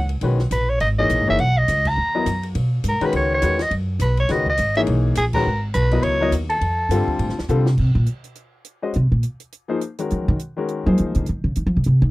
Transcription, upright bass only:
Already playing: C#2
0.21 B1
0.51 A#1
0.81 G#1
1.10 A#1
1.20 G#1
1.30 F#1
1.39 B1
1.68 C#2
1.97 D#2
2.26 F#2
2.55 B2
2.84 G#2
3.01 muted upright bass stroke
3.13 C#2
3.42 E2
3.71 F#2
3.99 B1
4.30 C#2
4.59 G#1
4.88 B1
5.17 A#1
5.47 G#1
5.75 B1
6.03 C#2
6.31 D#2
6.61 F2
6.89 G2
7.08 muted upright bass stroke
7.19 A2
7.29 F2
7.39 D#2
7.49 C3
7.79 C3
7.95 A#2
8.96 C3
9.12 A#2
10.12 F3
10.28 D#3
10.86 F#3
11.00 F3
11.16 D3
11.29 D#3
11.44 C#3
11.57 D#3
11.67 F3
11.76 C#3
11.86 C3
12.02 D#3

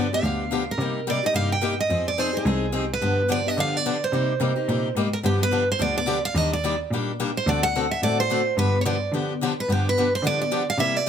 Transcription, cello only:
Already playing: G2
0.22 D2
0.78 C3
1.34 G2
1.90 F2
2.45 C2
3.02 G2
3.58 D3
4.13 C3
4.40 C3
4.69 A#2
4.96 G#2
5.24 G2
5.80 D2
6.35 D#2
6.91 A#2
7.47 D2
8.02 A2
8.58 G2
9.12 D3
9.68 G2
10.23 D3
10.78 C3

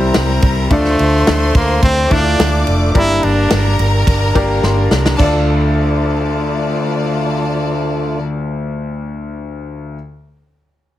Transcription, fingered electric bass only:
0.16 C2
0.43 C2
0.71 D2
1.00 D2
1.28 D2
1.55 D2
1.83 D2
2.11 D2
2.39 D2
2.68 F1
2.95 G1
3.24 G1
3.52 G1
3.79 G1
4.08 G1
4.36 G1
4.63 G1
4.91 C2
5.20 D2

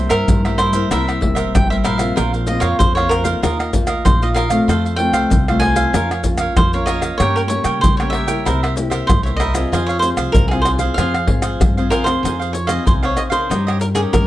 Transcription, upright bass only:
0.10 G2
0.29 G2
0.92 C2
1.21 E1
1.55 G1
1.85 A#1
2.18 A#1
2.62 F2
2.80 F2
3.42 D#2
4.05 A#1
4.68 F2
5.12 C2
5.30 C2
5.93 F2
6.56 F2
7.20 G2
7.65 C#3
7.84 C#3
8.47 C2
9.10 C2
9.72 F2
10.17 C2
10.35 C2
10.97 F2
11.27 G#2
11.60 G2
11.90 F2
12.23 F2
12.87 C2
13.50 G2
14.13 G2

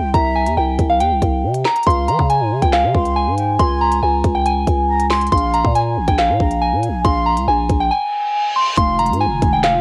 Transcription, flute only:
Already playing: G5
0.14 E5
1.87 F5
2.30 G#5
2.95 C6
3.38 G5
3.59 G#5
4.89 A#5
5.10 G#5
5.32 F5
5.75 G#5
6.40 A#5
6.83 G#5
7.05 F5
8.77 F5
9.20 G#5

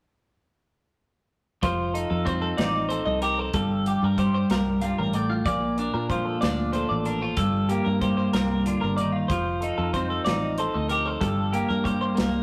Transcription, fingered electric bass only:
1.63 F1
2.11 F2
2.59 A1
3.07 C2
3.54 G1
4.03 G2
4.51 C2
4.99 A1
5.46 A#1
5.94 A#2
6.43 D2
6.91 A1
7.38 G1
7.86 G2
8.34 C2
8.83 G1
9.30 F1
9.78 F2
10.27 A1
10.75 D2
11.22 G1
11.70 G2
12.18 C2

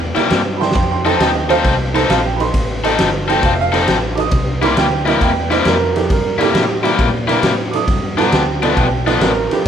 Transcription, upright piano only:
0.57 G5 B5
0.61 C6
0.75 G5 C6
0.91 G5 C6
1.05 D#5 G5
1.21 D#5 G5
1.35 D#5 G5
1.50 C5 F5
2.10 F5
2.26 G5
2.37 B5
2.41 C6
3.31 G5
3.45 F5
3.56 E5
3.61 F5
4.16 D6
4.20 D#6
4.64 C6
4.78 G5
5.08 D#5
5.22 G5
5.53 D#5
5.67 A#4
5.97 G4
6.12 A#4
6.42 G4
7.71 D6
7.76 D#6
8.20 A#5
8.34 G5
8.65 D#5
8.78 G5
9.07 D#5
9.22 A#4
9.52 G4

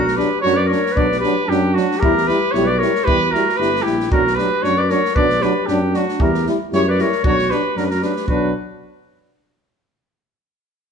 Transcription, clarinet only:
Already playing: F#4
0.17 G4
0.42 F#4
0.55 B4
0.66 A#4
0.91 B4
1.19 G4
1.45 D4
1.73 D4
1.97 G4
2.25 G4
2.52 G4
2.64 B4
2.78 A#4
3.04 G4
3.30 F#4
3.58 G4
3.82 E4
4.11 F#4
4.37 G4
4.63 F#4
4.78 B4
4.89 A#4
5.15 B4
5.41 G4
5.68 D4
5.95 D4
6.21 G4
6.76 G4
6.88 B4
7.00 A#4
7.24 F#4
7.51 G4
7.77 F#4
7.84 G4
7.91 F#4
8.02 G4
8.27 F#4

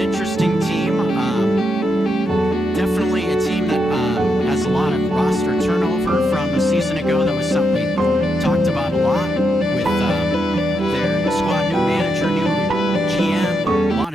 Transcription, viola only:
Already playing: E4
0.15 C#4
0.38 E4
0.63 C#4
0.86 E4
1.10 C#4
1.35 E4
1.59 C#4
1.81 E4
2.06 C#4
2.27 F#4
2.52 D4
2.75 F#4
2.99 D4
3.22 F#4
3.45 D4
3.69 F#4
3.93 D4
4.16 F#4
4.39 D4
4.62 F#4
4.86 D4
5.10 F#4
5.33 D4
5.58 F#4
5.83 D4
6.08 C4
6.31 D4
6.55 C4
6.79 D4
7.03 C4
7.27 D4
7.50 C4
7.74 D4
7.98 C4
8.20 D4
8.43 C4
8.67 D4
8.90 C4
9.13 D4
9.36 C4
9.61 D4
9.83 E4
10.08 D4
10.31 E4
10.53 D4
10.77 E4
10.99 D4
11.25 E4
11.48 D4
11.73 E4
11.97 D4
12.21 E4
12.46 D4
12.71 E4
12.94 D4
13.18 E4
13.44 D4
13.66 C#4
13.91 E4

